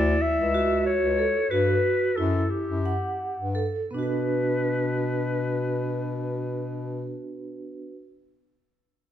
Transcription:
Already playing: bass clarinet D2, vibraphone E4, clarinet D5
0.22 clarinet E5
0.38 bass clarinet C#2
0.54 vibraphone F#4
0.86 clarinet C#5
1.02 bass clarinet C#2
1.19 vibraphone A4
1.51 bass clarinet G2, vibraphone F#4, clarinet B4
2.16 bass clarinet F#2, vibraphone E4, clarinet A4
2.50 clarinet G4
2.68 bass clarinet F#2
2.86 vibraphone F#5
3.37 bass clarinet G2
3.55 vibraphone A4
3.90 bass clarinet B2, vibraphone B3, clarinet B4
3.94 vibraphone D4
3.99 vibraphone F#4
4.03 vibraphone B4

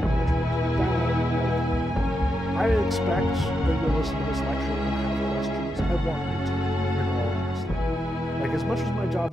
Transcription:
0.03 double bass section E1, cello section E2, french horn section G#3 B3, viola section E4, violin section B4 G#5, taiko
0.27 taiko low
0.76 taiko low
1.73 taiko low
1.96 double bass section F#1, cello section F#2, french horn section A#3 C#4, viola section C#4, violin section A#4, taiko
2.21 taiko low
2.69 taiko low
2.92 violin section F#5
3.16 taiko low-mid
3.40 taiko low-mid
3.64 taiko low
3.87 cello section C#2, double bass section C#2, timpani C#3, french horn section G#3 E4, violin section G#4 E5, taiko
5.78 double bass section F#1, cello section F#2, french horn section A3 F#4, viola section C#4, violin section A4 F#5, taiko
7.69 double bass section E1, cello section E2, french horn section G#3 E4, viola section E4, violin section B4 G#5, taiko

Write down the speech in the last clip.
and which ones are bad. Like, I expect that you'll listen to this lecture and have questions. I want you to, in all honesty. Like, as much as my job